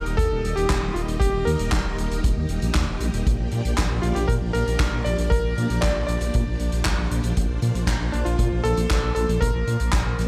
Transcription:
Already playing: string machine G3 A#3 D#4 G4 D#5, electric grand piano A#4
0.06 detuned saw bass D#1, closed hi-hat
0.17 detuned saw bass D#2, electric grand piano A4, kick, closed hi-hat
0.31 detuned saw bass D#1
0.44 detuned saw bass D#1, closed hi-hat
0.56 detuned saw bass D#1, electric grand piano G4, closed hi-hat
0.69 detuned saw bass D#1, kick, snare, clap, closed hi-hat
0.83 detuned saw bass D#1
0.94 detuned saw bass D#1, electric grand piano F4, closed hi-hat
1.08 detuned saw bass D#1, closed hi-hat
1.20 detuned saw bass D#1, electric grand piano G4, kick, closed hi-hat
1.34 detuned saw bass D#1
1.45 detuned saw bass D#2, electric grand piano A#4, closed hi-hat
1.59 detuned saw bass D#1, closed hi-hat
1.72 detuned saw bass D#1, kick, snare, clap, closed hi-hat
1.85 detuned saw bass D#1
1.98 detuned saw bass D#1, closed hi-hat
2.11 detuned saw bass D#1, closed hi-hat
2.24 detuned saw bass D#1, kick, closed hi-hat
2.37 detuned saw bass D#2
2.49 detuned saw bass D#1, closed hi-hat
2.62 detuned saw bass A#1, closed hi-hat
2.75 detuned saw bass D#2, kick, snare, clap, closed hi-hat
2.88 detuned saw bass D#1
3.00 detuned saw bass A#1, closed hi-hat
3.14 detuned saw bass D#1, closed hi-hat
3.26 detuned saw bass A#1, string machine F3 D4 D5, kick, closed hi-hat
3.39 detuned saw bass A#1
3.51 detuned saw bass A#2, closed hi-hat
3.65 detuned saw bass A#1, closed hi-hat
3.77 detuned saw bass A#1, kick, snare, clap, closed hi-hat
3.91 detuned saw bass A#1
4.02 detuned saw bass A#1, electric grand piano F4, closed hi-hat
4.15 detuned saw bass A#1, electric grand piano G4, closed hi-hat
4.28 detuned saw bass A#2, electric grand piano A#4, kick, closed hi-hat
4.42 detuned saw bass A#1
4.53 detuned saw bass A#1, electric grand piano A#4, closed hi-hat
4.67 detuned saw bass A#1, closed hi-hat
4.80 detuned saw bass A#1, kick, snare, clap, closed hi-hat
4.93 detuned saw bass A#1
5.04 detuned saw bass A#1, electric grand piano D5, closed hi-hat
5.18 detuned saw bass A#1, closed hi-hat
5.30 detuned saw bass A#1, electric grand piano A#4, kick, closed hi-hat
5.44 detuned saw bass A#1
5.57 detuned saw bass A#2, closed hi-hat
5.70 detuned saw bass A#1, closed hi-hat
5.81 detuned saw bass A#1, electric grand piano D5, kick, snare, clap, closed hi-hat
5.96 detuned saw bass A#1
6.07 detuned saw bass A#1, electric grand piano D5, closed hi-hat
6.21 detuned saw bass A#1, closed hi-hat
6.34 detuned saw bass A#2, kick, closed hi-hat
6.47 detuned saw bass A#1
6.59 detuned saw bass A#1, closed hi-hat
6.72 detuned saw bass A#1, closed hi-hat
6.85 detuned saw bass A#1, kick, snare, clap, closed hi-hat
6.98 detuned saw bass A#1
7.11 detuned saw bass A#1, closed hi-hat
7.23 detuned saw bass A#1, closed hi-hat
7.36 detuned saw bass A#1, string machine C5, kick, closed hi-hat
7.49 detuned saw bass A#1
7.62 detuned saw bass A#2, closed hi-hat
7.75 detuned saw bass A#1, closed hi-hat
7.87 detuned saw bass A#1, kick, snare, clap, closed hi-hat
8.01 detuned saw bass A#1
8.12 detuned saw bass A#1, electric grand piano D4, closed hi-hat
8.25 detuned saw bass A#1, electric grand piano F4, closed hi-hat
8.39 detuned saw bass A#2, kick, closed hi-hat
8.52 detuned saw bass A#1
8.64 detuned saw bass A#1, electric grand piano A4, closed hi-hat
8.77 detuned saw bass A#1, closed hi-hat
8.90 detuned saw bass A#1, kick, snare, clap, closed hi-hat
9.03 detuned saw bass A#1
9.15 detuned saw bass A#1, electric grand piano A4, closed hi-hat
9.29 detuned saw bass A#1, closed hi-hat
9.41 detuned saw bass A#1, electric grand piano A#4, kick, closed hi-hat
9.54 detuned saw bass A#1
9.67 detuned saw bass A#2, closed hi-hat
9.80 detuned saw bass A#1, closed hi-hat
9.93 detuned saw bass A#1, kick, snare, clap, closed hi-hat
10.06 detuned saw bass A#1
10.19 detuned saw bass A#1, snare, closed hi-hat

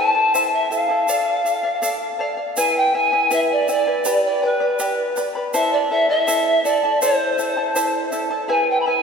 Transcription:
Already playing: charango E4 A4 E5 A5, pan flute A5
0.15 charango E4 A4 A5
0.34 charango E4 A4 C5 E5 A5, shaker
0.54 pan flute E5
0.70 charango E4 A4 E5 A5, pan flute F5, shaker
0.89 charango E4 A4 A5
1.08 charango A4 D5 F5, shaker
1.45 charango A4 D5 F5, shaker
1.63 charango D5 F5
1.82 charango A4 D5 F5, shaker
2.19 charango A4 D5 F5
2.37 charango D5 F5
2.57 charango E4 G#4 B4 E5 G#5, pan flute G#5, shaker
2.77 pan flute G5
2.94 charango E4 B4 E5 G#5, pan flute G#5
3.12 charango E4 B4 G#5
3.30 charango E4 G#4 B4 E5 G#5, pan flute E5, shaker
3.52 pan flute D5
3.68 charango E4 B4 E5 G#5, pan flute D5, shaker
3.87 charango E4 B4 G#5
4.05 charango G4 B4 D5 G5 B5, shaker
4.26 pan flute D5
4.42 charango B4 D5 G5 B5, pan flute B4
4.60 charango B4 D5 B5
4.79 charango G4 B4 D5 G5 B5, shaker
5.16 charango B4 D5 G5 B5, shaker
5.35 charango B4 D5 B5
5.54 charango E4 A4 C5 E5 A5, pan flute E5, shaker
5.73 pan flute D5
5.90 charango E4 A4 E5 A5, pan flute E5
6.09 charango E4 A4 A5, pan flute E5
6.27 charango E4 A4 C5 E5 A5, shaker
6.64 charango E4 A4 E5 A5, pan flute D5, shaker
6.83 charango E4 A4 A5
7.02 charango E4 A4 C5 E5 A5, pan flute C5, shaker
7.38 charango E4 A4 E5 A5, shaker
7.57 charango E4 A4 A5
7.75 charango E4 A4 C5 E5 A5, shaker
8.12 charango E4 A4 E5 A5, shaker
8.30 charango E4 A4 A5
8.48 charango E4 G#4 B4 E5 G#5, pan flute G#5
8.70 pan flute G5
8.80 pan flute B5
8.86 charango E4 B4 E5 G#5, pan flute G#5

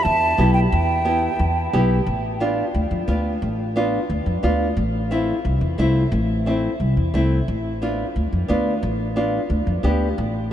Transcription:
0.03 upright bass E2, flute A5
0.38 upright bass B1, nylon-string guitar B3 E4 G4
0.54 flute G5
0.71 upright bass E2, flute G5
1.05 nylon-string guitar B3 E4 G4
1.39 upright bass E2
1.73 upright bass B1, nylon-string guitar B3 E4 G4
2.06 upright bass A1
2.40 nylon-string guitar B3 D4 F4
2.74 upright bass D2
2.91 upright bass F2
3.08 upright bass D2, nylon-string guitar B3 D4 F4
3.42 upright bass A1
3.76 nylon-string guitar B3 D4 F4
4.10 upright bass D2
4.26 upright bass F2
4.43 upright bass D2, nylon-string guitar B3 D4 F4
4.77 upright bass A1
5.11 nylon-string guitar A3 C4 E4
5.45 upright bass C2
5.61 upright bass E2
5.78 upright bass C2, nylon-string guitar A3 C4 E4
6.12 upright bass A1
6.46 nylon-string guitar A3 C4 E4
6.80 upright bass C2
6.97 upright bass E2
7.14 upright bass C2, nylon-string guitar A3 C4 E4
7.48 upright bass A1
7.82 nylon-string guitar B3 D4 F4
8.16 upright bass D2
8.32 upright bass F2
8.48 upright bass D2, nylon-string guitar B3 D4 F4
8.83 upright bass A1
9.16 nylon-string guitar B3 D4 F4
9.50 upright bass D2
9.67 upright bass F2
9.83 upright bass D2, nylon-string guitar B3 D4 G4
10.18 upright bass A1

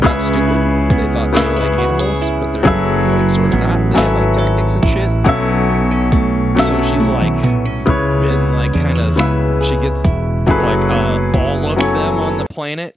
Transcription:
Already playing: clean electric guitar E3 A3 D4 F#4
0.02 fretless electric bass C#2, grand piano C#3 C#4 G#4 B4, clean electric guitar C#3, kick, closed hi-hat
0.06 grand piano E5
0.47 clean electric guitar E4
0.90 clean electric guitar B3, kick, closed hi-hat
1.32 grand piano C#3 C#4 G#4 B4, clean electric guitar D4, closed hi-hat
1.37 grand piano E5, snare
1.56 clean electric guitar E4
1.78 clean electric guitar F#4
1.99 clean electric guitar G#4
2.21 clean electric guitar E4, closed hi-hat
2.63 fretless electric bass F#1, grand piano F#3 C#4 G#4 A4 B4, clean electric guitar F#3, kick, closed hi-hat
2.67 grand piano E5
3.08 clean electric guitar E4
3.52 fretless electric bass A1, clean electric guitar B3, closed hi-hat
3.94 fretless electric bass G#1, grand piano F#3 C#4 A4 B4 G#5, clean electric guitar E4, snare, closed hi-hat
3.98 grand piano E5
4.38 clean electric guitar A4
4.82 fretless electric bass A1, clean electric guitar E4, kick, closed hi-hat
5.24 fretless electric bass B1, grand piano B2 F#3 C#4 A4, clean electric guitar B2, kick, closed hi-hat
5.29 grand piano E5
5.69 clean electric guitar B3
5.91 clean electric guitar C#4
6.12 clean electric guitar A3, kick, closed hi-hat
6.55 grand piano B2 F#3 C#4 A4, clean electric guitar C#4, snare, closed hi-hat
6.59 grand piano E5
7.00 clean electric guitar E4, high tom
7.22 mid tom
7.43 clean electric guitar B3, closed hi-hat, mid tom
7.65 clean electric guitar C#4
7.86 fretless electric bass C#2, grand piano C#3 G#3 E4 B4, clean electric guitar C#3, kick, closed hi-hat
7.90 grand piano C#5
8.30 clean electric guitar B3
8.73 fretless electric bass E2, clean electric guitar D4, closed hi-hat
8.95 clean electric guitar E4
9.16 fretless electric bass C#2, grand piano C#3 G#3 E4 B4, clean electric guitar B3, finger snap, closed hi-hat
9.20 grand piano E5
9.61 clean electric guitar G#4
10.04 fretless electric bass E1, clean electric guitar E4, kick, closed hi-hat
10.47 fretless electric bass F#1, grand piano F#3 C#4 E4 G#4 A4, clean electric guitar F#3, kick, closed hi-hat
10.51 grand piano B4
10.91 clean electric guitar B3
11.34 clean electric guitar E4, kick, closed hi-hat
11.76 grand piano F#3 C#4 E4 A4 G#5, clean electric guitar B3, closed hi-hat
11.81 grand piano C#5, finger snap
12.22 clean electric guitar A4

